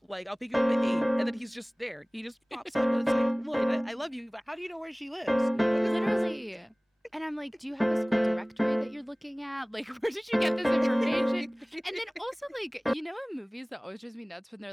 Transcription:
grand piano
0.54 A#3 C#4 C5
1.01 A#3 C#4 C5
2.75 A#3 C#4 C5
3.06 A#3 C#4 C5
3.54 A#3 C#4 C5
5.27 A#3 C#4 C5
5.59 A3 F4 C5
6.06 A3 F4 C5
7.80 A3 F4 C5
8.12 A3 F4 C5
8.59 A3 F4 C5
10.33 A3 F4 C5
10.64 A#3 C#4 C5
11.12 A#3 C#4 C5
12.86 A#3 C#4 C5

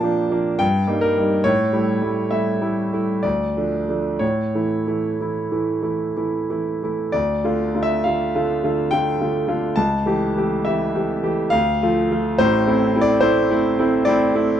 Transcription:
grand piano
Already playing: A#2 F3 A#3 D4 G5 A5
0.03 F3 A#3 D4
0.30 F3 A#3 D4
0.59 G2 G5
0.87 G3 A#3 D#4
1.01 A#4
1.17 G3 A#3 D#4
1.44 A2 C#5
1.73 G3 A3 E4
2.02 G3 A3 E4
2.31 G3 A3 E4 E5
2.61 G3 A3 E4
2.93 G3 A3 E4
3.23 D2 D5
3.57 F3 A3 D4
3.88 F3 A3 D4
4.19 A2 C#5
4.55 E3 A3 E4
4.87 E3 A3 E4
5.20 E3 A3 E4
5.52 E3 A3 E4
5.82 E3 A3 E4
6.17 E3 A3 E4
6.50 E3 A3 E4
6.83 E3 A3 E4
7.12 D2 D5
7.44 D3 A3 F4
7.75 D3 A3 F4
7.83 E5
8.04 D3 A3 F4 F5
8.35 D3 A3 F4
8.64 D3 A3 F4
8.91 D3 A3 F4 G5
9.20 D3 A3 F4
9.48 D3 A3 F4
9.76 C#2 A5
10.06 E3 A3 G4
10.36 E3 A3 G4
10.65 E3 A3 G4 E5
10.95 E3 A3 G4
11.23 E3 A3 G4
11.50 D2 F5
11.83 F3 A3 F4
12.11 F3 A3 F4
12.38 A1 A2 C5
12.67 A3 C4 E4
12.96 A3 C4 E4
13.01 D5
13.21 A3 C4 E4 C5
13.50 A3 C4 E4
13.79 A3 C4 E4
14.05 A3 C4 E4 D5
14.35 A3 C4 E4

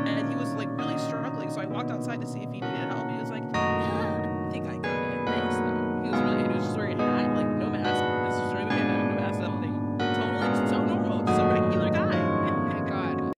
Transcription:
church bells
Already playing: A#3 A#4 D5
0.78 D#4 A#4 D#5
1.70 B3
2.62 C#4 A#4 F#5
3.54 F#3 D#4 F#4 D#5 A#5
4.84 B4 G#5
5.27 F#3 D#4 F#4 A#4 F#5
6.13 G#3 B3 D#4 G#4 F5
6.99 G#3 B3 D#4 G#4 D#5
7.85 B4 F#5
8.70 G#3 A#3 D4 D5 G#5
10.00 A#4 F#5
10.41 G#3 A#3 D4 G#4 F5
11.27 F#3 A#3 D#4 F#4 D#5
12.13 F4 C#5

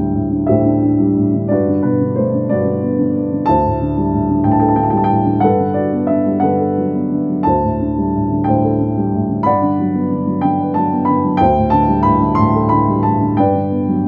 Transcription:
upright piano
Already playing: D2 A2 D3 G3 C5 G5
0.13 A2
0.31 D3
0.47 A2 G4 C5 E5
0.66 D4
0.83 D3
1.00 G3
1.16 A2
1.34 D3
1.48 G2 F#4 B4 D5
1.68 D3
1.83 B2 B4
2.01 D3
2.15 A3 C5
2.34 D3
2.49 G2 F#4 B4 D5
2.65 D3
2.83 B3
2.99 D3
3.16 B3
3.32 D3
3.46 D2 C5 A5
3.65 A2
3.81 D3
3.98 G3
4.12 A2
4.29 D3
4.44 A2 G5
4.52 A5
4.60 A4 G5
4.68 A5
4.76 D3 G5
4.83 A5
4.90 G3 G5
4.97 A5
5.04 G5
5.10 A2
5.26 D3
5.40 G2 A4 B4 F#5
5.59 D3
5.74 F#4 D5
5.93 B3
6.07 D3 E5
6.26 G3
6.40 D3 A4 B4 F#5
6.60 A4
6.78 F#3
6.95 B3
7.12 D3
7.29 F#3
7.43 D2 C5 A5
7.64 A2
7.81 D3
7.98 G3
8.16 A2
8.31 D3
8.44 A2 C5 G5
8.64 A4
8.80 D3
8.97 G3
9.14 A2
9.30 D3
9.43 G2 D5 F#5 B5
9.62 D3
9.79 F#3
9.95 B3
10.11 D3
10.27 F#3
10.41 D3 G5
10.61 B4
10.74 F#3 A5
10.93 B3
11.05 D3 B5
11.25 F#3
11.37 D2 C5 G5
11.57 A2
11.70 D3 A5
11.88 G3
12.03 A2 B5
12.21 D3
12.35 A2 C6
12.55 A4
12.69 D3 B5
12.88 G3
13.03 A2 A5
13.21 D3
13.37 G2 B4 D5 G5
13.55 D3
13.72 B3
13.89 F#3

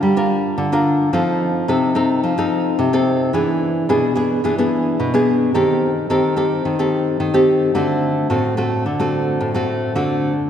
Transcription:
nylon-string guitar
0.03 G3
0.16 D4 F4 A#4
0.58 D3
0.72 D4 F4 A#4
1.13 F3 C4 D#4 A4
1.68 C3 C4 D#4 A4
1.95 C4 D#4 A4
2.24 F3
2.38 C4 D#4 A4
2.79 C3
2.93 C4 D#4 A4
3.33 E3 B3 D4 G#4
3.89 B2 B3 D4 G#4
4.15 B3 D4 G#4
4.44 E3 B3 D4 G#4
4.58 B3 D4 G#4
5.00 B2
5.14 B3 D4 G#4
5.54 D#3 C4 G4 A4
6.10 D#3 C4 G4 A4
6.36 C4 G4 A4
6.65 D#3
6.79 C4 G4 A4
7.20 D#3
7.34 C4 G4 A4
7.75 D3 A3 C4 F#4
8.30 A2 A3 C4 F#4
8.57 A3 C4 F#4
8.86 D3
9.00 A3 C4 F#4
9.41 A2
9.54 A3 C4 F#4
9.95 D3 A3 C4 F#4

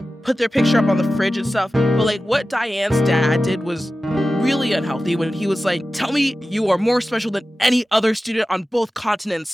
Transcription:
steel-string acoustic guitar
0.00 D#3 G3
0.57 D#3 G3 A#3 D4 A#4
1.14 D#3 G3
1.45 C3 G3
1.74 C3 G3 A#3 D#4 A#4
2.04 C3
2.32 C3 G3
2.90 C3 G3 A#3 D#4 A#4
3.49 C3 G3
3.78 C3 G3
4.03 D#3 G3
4.11 A#3 D4
4.17 G4

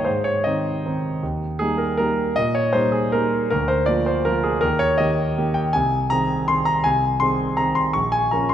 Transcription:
grand piano
Already playing: G2 D#3 A#3 D#4 C#5 D#5 F5
0.05 G#2 C5
0.24 C#5
0.44 D#3 C4 D#4 D#5
0.86 D#3 C4 D#4
1.23 D#2
1.59 G3 A#3 D#4 G#4
1.78 A#4
1.97 G3 A#3 D#4 A#4
2.36 A#2 D#5
2.55 C#5
2.73 G3 A#3 D#4 C5
2.92 G#4
3.12 G3 A#3 D#4 A#4
3.50 D2 A#4
3.68 C5
3.86 F3 A#3 F4 D5
4.06 C5
4.25 F3 A#3 F4 A#4
4.43 G#4
4.61 D#2 A#4
4.79 C#5
4.98 D#3 A#3 G4 D#5
5.38 D#3 A#3 G4
5.54 G5
5.73 C2 G#5
6.10 D#3 C4 G#4 A#5
6.48 D#3 C4 G#4 C6
6.65 A#5
6.84 C2 G#5
7.20 D#3 C4 G#4 C6
7.57 D#3 C4 G#4 A#5
7.75 C6
7.93 A#1 C#6
8.12 G#5
8.31 F3 C#4 A#4 A#5
8.49 C6

